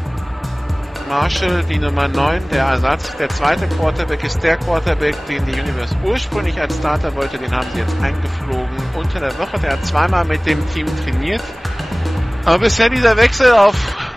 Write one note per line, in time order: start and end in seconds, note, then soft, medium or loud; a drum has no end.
0.06 0.41 B1 medium
0.06 shaker medium
0.18 kick medium
0.18 shaker medium
0.44 0.68 B1 loud
0.44 open hi-hat medium
0.44 shaker loud
0.58 shaker medium
0.70 kick loud
0.70 shaker medium
0.84 shaker medium
0.95 cross-stick medium
0.95 open hi-hat soft
0.95 shaker medium
1.10 shaker medium
1.22 1.46 D2 loud
1.22 kick loud
1.22 shaker medium
1.36 cross-stick loud
1.36 shaker medium
1.48 1.72 E2 loud
1.48 open hi-hat medium
1.48 shaker medium
1.62 shaker medium
1.74 2.12 E2 loud
1.74 kick loud
1.74 shaker medium
1.89 shaker medium
2.00 open hi-hat soft
2.00 shaker medium
2.14 2.50 D2 medium
2.14 snare medium
2.14 shaker medium
2.26 kick medium
2.26 shaker medium
2.40 shaker medium
2.52 3.01 D2 loud
2.52 snare medium
2.52 open hi-hat medium
2.52 shaker loud
2.67 shaker medium
2.78 kick loud
2.78 shaker medium
2.92 shaker medium
3.04 cross-stick medium
3.04 open hi-hat soft
3.04 shaker medium
3.19 shaker medium
3.30 kick loud
3.30 clap medium
3.30 shaker medium
3.45 cross-stick loud
3.45 mid tom loud
3.45 shaker medium
3.57 3.81 E2 loud
3.57 open hi-hat medium
3.57 shaker loud
3.71 snare medium
3.71 shaker medium
3.83 4.20 B1 loud
3.83 kick loud
3.83 shaker medium
3.97 shaker medium
4.08 open hi-hat soft
4.08 shaker medium
4.23 4.58 A1 medium
4.23 shaker medium
4.35 kick medium
4.35 shaker medium
4.61 4.85 A1 medium
4.61 open hi-hat medium
4.61 shaker medium
4.76 shaker medium
4.87 kick loud
4.87 shaker medium
5.01 shaker medium
5.12 cross-stick loud
5.12 open hi-hat soft
5.12 shaker medium
5.27 shaker medium
5.39 5.63 B1 loud
5.39 kick loud
5.39 shaker medium
5.53 cross-stick loud
5.53 shaker medium
5.65 5.90 D2 loud
5.65 open hi-hat medium
5.65 shaker loud
5.80 shaker medium
5.91 6.29 B1 loud
5.91 kick loud
5.91 shaker medium
6.06 shaker medium
6.17 open hi-hat soft
6.17 shaker medium
6.32 6.67 B1 medium
6.32 snare medium
6.32 shaker medium
6.44 kick medium
6.44 shaker medium
6.70 7.18 B1 medium
6.70 snare medium
6.70 open hi-hat medium
6.70 shaker loud
6.85 shaker medium
6.96 kick loud
6.96 shaker medium
7.10 shaker medium
7.21 cross-stick loud
7.21 open hi-hat soft
7.21 shaker medium
7.36 shaker medium
7.48 kick loud
7.48 shaker medium
7.62 cross-stick loud
7.62 shaker medium
7.74 7.98 E2 loud
7.74 open hi-hat medium
7.74 shaker medium
7.88 snare medium
7.88 shaker medium
8.00 8.38 E2 loud
8.00 kick loud
8.00 shaker medium
8.15 shaker medium
8.26 open hi-hat soft
8.26 shaker medium
8.40 8.76 B1 medium
8.40 shaker medium
8.52 kick medium
8.52 shaker medium
8.78 9.03 B1 loud
8.78 open hi-hat medium
8.78 shaker loud
8.93 shaker medium
9.04 kick loud
9.04 shaker medium
9.18 shaker medium
9.30 cross-stick loud
9.30 open hi-hat medium
9.30 shaker medium
9.45 shaker medium
9.56 9.81 D2 loud
9.56 kick loud
9.56 shaker medium
9.71 cross-stick medium
9.71 shaker medium
9.83 10.07 E2 medium
9.83 open hi-hat medium
9.83 shaker loud
9.97 shaker medium
10.09 10.47 E2 loud
10.09 kick loud
10.09 shaker medium
10.24 shaker medium
10.34 open hi-hat soft
10.34 shaker medium
10.49 10.85 D2 medium
10.49 snare medium
10.49 shaker medium
10.61 kick medium
10.61 shaker medium
10.75 shaker medium
10.87 11.36 D2 loud
10.87 snare medium
10.87 open hi-hat medium
10.87 shaker loud
11.02 shaker medium
11.13 kick loud
11.13 shaker medium
11.27 shaker medium
11.38 cross-stick loud
11.38 open hi-hat medium
11.38 shaker medium
11.54 shaker medium
11.65 kick loud
11.65 clap medium
11.65 shaker medium
11.79 cross-stick medium
11.79 mid tom medium
11.79 shaker medium
11.91 12.16 E2 loud
11.91 open hi-hat medium
11.91 shaker medium
12.05 snare medium
12.05 shaker medium
12.17 12.55 B1 loud
12.17 kick loud
12.17 shaker medium
12.32 shaker medium
12.43 open hi-hat soft
12.43 shaker medium
12.58 12.93 A1 medium
12.58 shaker medium
12.70 kick medium
12.70 shaker medium
12.96 13.20 A1 loud
12.96 open hi-hat medium
12.96 shaker loud
13.11 shaker medium
13.22 kick loud
13.22 shaker medium
13.36 shaker medium
13.47 cross-stick medium
13.47 open hi-hat medium
13.47 shaker medium
13.62 shaker medium
13.74 13.94 B1 loud
13.74 kick loud
13.74 shaker medium
13.88 cross-stick loud
13.88 shaker medium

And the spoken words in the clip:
Marshall, die Nummer 9, der Ersatz. Der zweite Quarterback ist der Quarterback, den die Universe ursprünglich als Starter wollte. Den haben sie jetzt eingeflogen unter der Woche. Der hat zweimal mit dem Team trainiert. Aber bisher dieser Wechsel auf